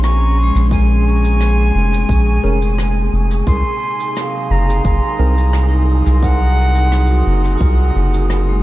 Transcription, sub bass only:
0.00 0.51 A#1 medium
0.55 1.72 A#1 loud
1.75 2.05 F1 loud
2.09 2.40 A#1 medium
2.44 3.09 F1 medium
3.13 3.43 F1 medium
3.47 3.63 C2 loud
4.50 4.81 F#1 loud
4.85 5.01 F#1 medium
5.19 6.03 C2 medium
6.06 7.23 C2 loud
7.26 7.57 F#1 loud
7.60 7.91 C2 medium
7.96 8.61 F#1 medium

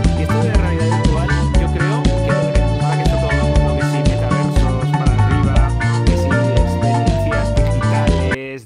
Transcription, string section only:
0.00 7.53 D3 medium
0.00 1.53 E3 medium
0.00 1.53 G3 medium
0.00 1.53 E4 medium
1.55 5.53 C#3 medium
1.55 5.53 F#3 medium
1.55 5.53 F#4 medium
5.57 7.55 F3 medium
5.57 7.55 A#3 medium
5.57 7.55 F4 medium
7.57 8.35 D3 medium
7.57 8.35 G3 medium
7.57 8.35 E4 medium
7.57 8.35 G4 medium

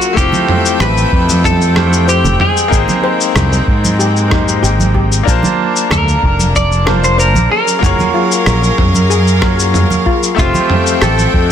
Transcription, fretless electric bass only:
0.17 0.29 F1 loud
0.80 1.04 A1 medium
1.12 2.26 F2 medium
2.24 2.36 F1 medium
2.72 2.84 G#1 loud
3.36 3.60 C2 medium
3.67 4.63 G#2 medium
4.63 5.21 G#1 medium
5.27 5.39 A#1 loud
5.91 6.15 D2 medium
6.23 7.35 F1 medium
7.35 7.47 A#1 medium
7.83 7.95 F#1 loud
8.47 8.70 A#1 medium
8.78 9.84 F#2 medium
10.38 10.50 F1 loud
11.02 11.26 A1 medium
11.34 11.52 F2 medium

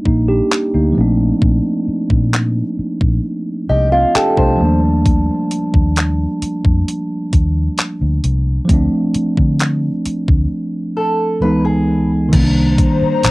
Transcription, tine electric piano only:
0.00 0.92 G3 medium
0.06 0.28 A#3 medium
0.06 0.27 D#4 medium
0.28 0.72 D4 medium
0.28 0.72 G4 medium
0.74 1.18 A#3 medium
0.74 1.17 D#4 medium
0.92 4.54 F3 medium
0.92 3.65 A3 medium
0.98 3.66 C4 medium
0.98 3.67 D4 medium
3.70 3.91 D#5 medium
3.92 4.14 C4 medium
3.92 4.14 F4 medium
3.92 4.13 F5 medium
4.15 4.37 D4 medium
4.15 4.37 G4 medium
4.15 4.36 G5 medium
4.38 4.81 A3 medium
4.38 4.64 D4 medium
4.38 5.02 A5 medium
4.56 8.18 F3 medium
4.56 8.19 G3 medium
4.62 8.21 A#3 medium
4.62 8.22 D4 medium
8.65 11.36 F3 medium
8.65 11.37 A3 medium
8.71 11.39 C4 medium
8.71 11.40 D4 medium
11.40 12.32 C#2 medium
11.40 12.33 E3 medium
11.40 12.33 G#3 medium
11.40 12.34 B3 medium
11.45 12.34 D#4 medium
12.29 13.30 D#3 medium
12.29 13.30 G3 medium
12.35 13.30 A#3 medium
12.35 12.42 C#4 medium
12.44 13.30 D4 medium

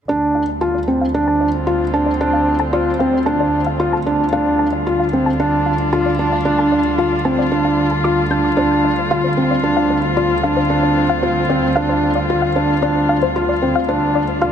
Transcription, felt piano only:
0.09 0.42 D4 medium
0.61 0.78 F4 medium
0.88 1.04 C4 medium
1.14 1.48 D4 medium
1.67 1.84 F4 medium
1.94 2.10 D4 medium
2.21 2.54 D4 medium
2.73 2.90 F4 medium
3.00 3.17 C4 medium
3.26 3.60 D4 medium
3.80 3.96 F4 medium
4.07 4.23 D4 medium
4.33 4.66 D4 medium
4.87 5.03 F4 medium
5.13 5.30 C4 medium
5.40 5.73 D4 medium
5.93 6.09 F4 medium
6.19 6.36 D4 medium
6.45 6.79 D4 medium
6.98 7.15 F4 medium
7.25 7.42 C4 medium
7.52 7.85 D4 medium
8.04 8.21 F4 medium
8.30 8.47 D4 medium
8.57 8.90 D4 medium
9.11 9.28 F4 medium
9.37 9.54 C4 medium
9.63 9.97 D4 medium
10.17 10.34 F4 medium
10.44 10.60 D4 medium
10.70 11.03 D4 medium
11.23 11.40 F4 medium
11.50 11.67 C4 medium
11.76 12.10 D4 medium
12.30 12.46 F4 medium
12.56 12.73 D4 medium
12.82 13.16 D4 medium
13.36 13.53 F4 medium
13.62 13.79 C4 medium
13.89 14.22 D4 medium
14.41 14.51 F4 medium

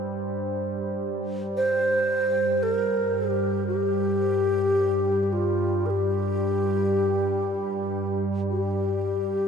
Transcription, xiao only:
1.57 2.64 C5 medium
2.63 3.30 A#4 medium
3.29 3.67 G4 medium
3.67 5.23 G4 medium
5.23 5.34 G4 soft
5.33 5.88 F4 medium
5.86 5.91 A#4 medium
5.90 8.23 G4 medium
8.50 9.47 G4 medium

